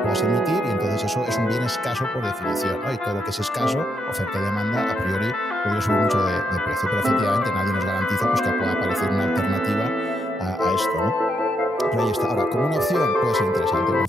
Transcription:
<<
  \new Staff \with { instrumentName = "Flute" } { \time 3/4 \key e \major \tempo 4 = 154 gis''4 gis''4. r8 | \key a \minor e''8 r2 r8 | e''8 r2 r8 | e''8 r2 r8 |
e''8 r2 r8 | e''8 r2 r8 | e''8 r2 r8 | f''4 e''4 e''4 |
e''2~ e''8 r8 | c'''8 b''8 a''8. g''16 a''8 f''8 | e''8 a''8 gis''8 f''8 e''8 d''8 | d'''8 c'''8 b''8. a''16 c'''8 b''8 | }
  \new Staff \with { instrumentName = "Oboe" } { \time 3/4 \key e \major gis'2~ gis'8 r8 | \key a \minor c''8 b'8 a'8. g'16 a'8 f'8 | e'8 a'8 gis'8 f'8 e'8 d'8 | d''8 c''8 b'8. a'16 c''8 b'8 |
a'8 c''8 b'8 a'8 f'8 e'8 | e''8 d''8 c''8. b'16 c''8 b'8 | e''8 d''8 c''8. b'16 c''8 b'8 | d''8 c''8 b'8. a'16 gis'8 b'8 |
a'2 r4 | e''8 e''8 e''8 e''8 e''8 e''8 | d''8 d''8 d''8 d''8 d''8 d''8 | c''8 c''8 c''8 c''8 c''8 c''8 | }
  \new Staff \with { instrumentName = "Clarinet" } { \time 3/4 \key e \major e''4 gis''8. fis''16 e''8 gis''8 | \key a \minor e'8 r2 r8 | d'8 r2 r8 | c'8 r2 r8 |
c'8 r2 r8 | d'8 r2 r8 | c'8 r2 r8 | b4 c'4 b4 |
c'2~ c'8 r8 | c''8 c''8 c''8 c''8 c''8 c''8 | gis'8 gis'8 gis'8 gis'8 gis'8 gis'8 | a'8 a'8 a'8 a'8 a'8 a'8 | }
  \new Staff \with { instrumentName = "French horn" } { \time 3/4 \key e \major fis4 e4. r8 | \key a \minor a8 r2 r8 | gis8 r2 r8 | a8 r2 r8 |
a8 r2 r8 | gis8 r2 r8 | a8 r2 r8 | a4 a4 e4 |
e2~ e8 r8 | a'4 b'4 a'4 | gis'4 e'4 gis'4 | a'2 e'4 | }
  \new Staff \with { instrumentName = "Bassoon" } { \clef bass \time 3/4 \key e \major e,2~ e,8 r8 | \key a \minor a,4 r2 | b,4 r2 | c4 r2 |
a,4 r2 | b,4 r2 | c4 r2 | d,4 e,4 e,4 |
a,2~ a,8 r8 | a,8 a,8 a,8 a,8 a,8 a,8 | b,8 b,8 b,8 b,8 b,8 b,8 | c8 c8 c8 c8 c8 c8 | }
>>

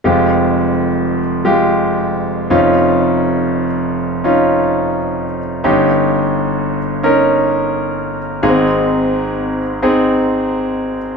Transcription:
<<
  \new Staff \with { instrumentName = "Grand piano" } { \time 4/4 \key f \minor \tempo 4 = 86 <aes f' g'>4. r8 <aes f' g'>4. <des' ees' f'>8~ | <des' ees' f'>4 r4 <des' ees' f'>4. r8 | <des' ees' g'>4. r8 <des' ees' bes'>4. r8 | <bes c' ees' aes'>4. r8 <c' ees' aes'>4. r8 | }
  \new Staff \with { instrumentName = "Grand piano" } { \clef bass \time 4/4 \key f \minor <f,, f,>2.~ <f,, f,>8 <f,, f,>8~ | <f,, f,>2.~ <f,, f,>8 r8 | <g,, g,>1 | <aes,, aes,>1 | }
>>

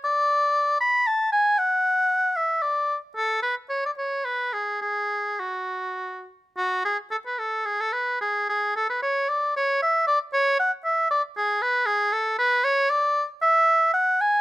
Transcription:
\new Staff \with { instrumentName = "Oboe" } { \time 3/4 \key fis \minor \tempo 4 = 114 d''4. b''8 a''8 gis''8 | fis''4. e''8 d''8. r16 | a'8 b'8 cis''16 d''16 cis''8 b'8 gis'8 | gis'4 fis'4. r8 |
fis'8 gis'8 a'16 b'16 a'8 gis'16 a'16 b'8 | gis'8 gis'8 a'16 b'16 cis''8 d''8 cis''8 | e''8 d''8 cis''8 fis''8 e''8 d''8 | gis'8 b'8 gis'8 a'8 b'8 cis''8 |
\key e \mixolydian d''8. r16 e''4 fis''8 gis''8 | }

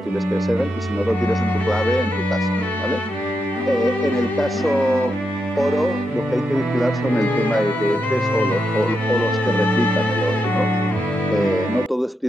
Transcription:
<<
  \new Staff \with { instrumentName = "Cello" } { \time 3/4 \key d \mixolydian \tempo 4 = 61 r4 fis'8 a'8 b'8 a'8 | g'4. e'8 d'4 | r4 aes'8 b'8 c''8 b'8 | a'4. fis'8 e'4 | }
  \new Staff \with { instrumentName = "Cello" } { \time 3/4 \key d \mixolydian d'8 fis'8 d'8 fis'8 d'8 fis'8 | d'8 g'8 d'8 g'8 d'8 g'8 | d'8 e'8 d'8 e'8 c'8 a8 | c'8 d'8 c'8 d'8 b8 d'8 | }
  \new Staff \with { instrumentName = "Cello" } { \clef bass \time 3/4 \key d \mixolydian fis8 a8 fis8 a8 fis8 a8 | g8 b8 g8 b8 g8 b8 | d8 e8 d8 e8 c8 e8 | a8 fis8 a8 fis8 d8 g8 | }
  \new Staff \with { instrumentName = "Cello" } { \clef bass \time 3/4 \key d \mixolydian fis,2. | g,2. | b,2 a,4~ | a,2 g,4 | }
>>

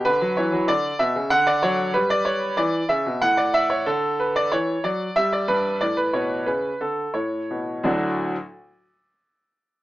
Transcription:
<<
  \new Staff \with { instrumentName = "Grand piano" } { \time 3/4 \key d \major \tempo 4 = 93 b'8 cis''8 d''8 e''8 fis''16 d''16 cis''8 | b'16 d''16 cis''8 d''8 e''8 fis''16 d''16 e''16 cis''16 | a'8 b'16 d''16 cis''8 d''8 e''16 d''16 b'8 | d''16 b'16 cis''8 b'8 a'8 cis''4 |
<d, a, fis a d' fis' d''>8 r2 r8 | }
  \new Staff \with { instrumentName = "Grand piano" } { \clef bass \time 3/4 \key d \major d16 fis16 e16 fis16 d8 b,16 cis16 d8 fis8 | g4 e8 cis16 b,16 a,4 | d4 e8 fis8 g8 g,8 | a,8 b,8 cis8 d8 a,8 b,8 |
r2. | }
>>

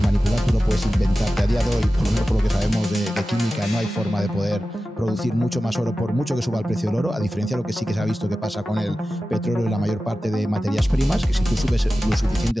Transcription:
<<
  \new Staff \with { instrumentName = "Synth arpeggio sound" } { \clef bass \time 4/4 \key f \phrygian \tempo 4 = 134 f16 f16 aes16 f16 f16 ges16 f16 ees16 f16 f16 aes16 f16 r16 ges16 f16 ees16 | f16 f16 aes16 f16 f16 ges16 f16 ees16 f16 f16 aes16 f16 f16 ges16 f16 ees16 | f16 f16 aes16 f16 f16 ges16 f16 ees16 f16 f16 aes16 f16 f16 ges16 f16 ees16 | f16 f16 aes16 f16 f16 ges16 f16 ees16 f16 f16 aes16 f16 f16 ges16 f16 ees16 |
f16 f16 aes16 f16 f16 ges16 f16 ees16 f16 f16 aes16 f16 f16 ges16 f16 ees16 | f16 f16 aes16 f16 f16 ges16 f16 ees16 f16 f16 aes16 aes16 c'16 f16 ges16 des'16 | f16 f16 aes16 f16 f16 ges16 f16 ees16 f16 f16 aes16 f16 f16 ges16 f16 ees16 | }
  \new Staff \with { instrumentName = "Analog synth bass" } { \clef bass \time 4/4 \key f \phrygian r16 f,,16 f,,16 f,,16 r16 f,,16 f,,16 f,,16 r16 f,,16 f,,16 f,,16 r16 aes,,16 aes,,16 aes,,16 | r16 aes,,16 aes,,16 aes,,16 r16 f,,16 f,,16 f,,16 r2 | r1 | r1 |
r1 | r1 | r16 f,,16 f,,16 f,,16 r16 f,,16 f,,16 f,,16 r16 f,,16 f,,16 f,,16 r16 aes,,16 aes,,16 aes,,16 | }
  \new DrumStaff \with { instrumentName = "Drums" } \drummode { \time 4/4 <hh bd cymr>16 cymr16 <hho cymr>16 <hh cymr>16 <hh bd cymr>16 cymr16 <hho cymr>16 <hh cymr>16 <hh bd cymr>16 cymr16 <hho cymr>16 <hh cymr>16 <hc hho bd cymr>16 cymr16 <hho cymr>16 <hh cymr>16 | <hh bd cymr>16 cymr16 <hho cymr>16 <hh cymr>16 <hh bd cymr>16 cymr16 <hho cymr>16 <hh cymr>16 <hh cymr>16 <hho cymr>16 <hho cymr>16 <hh cymr>16 <hc hh cymr>16 cymr16 <hho cymr>16 <hh cymr>16 | cymc4 r4 r4 r4 | r4 r4 r4 r4 |
r4 r4 r4 r4 | r4 r4 r4 r4 | <hh bd cymr>16 cymr16 <hho cymr>16 <hh cymr>16 <hh bd cymr>16 cymr16 <hho cymr>16 <hh cymr>16 <hh bd cymr>16 cymr16 <hho cymr>16 <hh cymr>16 <hc hho bd cymr>16 cymr16 <hho cymr>16 <hh cymr>16 | }
>>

